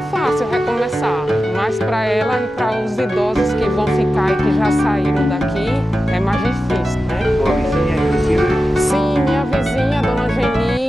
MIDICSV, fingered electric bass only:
0, 0, Header, 1, 2, 480
1, 0, Start_track
1, 0, Key_signature, 2, "major"
1, 0, Tempo, 514139
1, 1217, Time_signature, 4, 2, 24, 8
1, 10058, End_track
2, 0, Start_track
2, 0, Title_t, "Fingered electric bass"
2, 0, Program_c, 0, 33
2, 3141, Note_on_c, 0, 38, 76
2, 3351, Note_off_c, 0, 38, 0
2, 3387, Note_on_c, 0, 38, 80
2, 4015, Note_off_c, 0, 38, 0
2, 4100, Note_on_c, 0, 38, 93
2, 4940, Note_off_c, 0, 38, 0
2, 5061, Note_on_c, 0, 33, 77
2, 5271, Note_off_c, 0, 33, 0
2, 5302, Note_on_c, 0, 33, 76
2, 5931, Note_off_c, 0, 33, 0
2, 6019, Note_on_c, 0, 35, 91
2, 6858, Note_off_c, 0, 35, 0
2, 6975, Note_on_c, 0, 38, 83
2, 7187, Note_off_c, 0, 38, 0
2, 7220, Note_on_c, 0, 38, 78
2, 7849, Note_off_c, 0, 38, 0
2, 7930, Note_on_c, 0, 38, 90
2, 8772, Note_off_c, 0, 38, 0
2, 8897, Note_on_c, 0, 33, 89
2, 9107, Note_off_c, 0, 33, 0
2, 9131, Note_on_c, 0, 33, 74
2, 9762, Note_off_c, 0, 33, 0
2, 9852, Note_on_c, 0, 35, 90
2, 10058, Note_off_c, 0, 35, 0
2, 10058, End_track
0, 0, End_of_file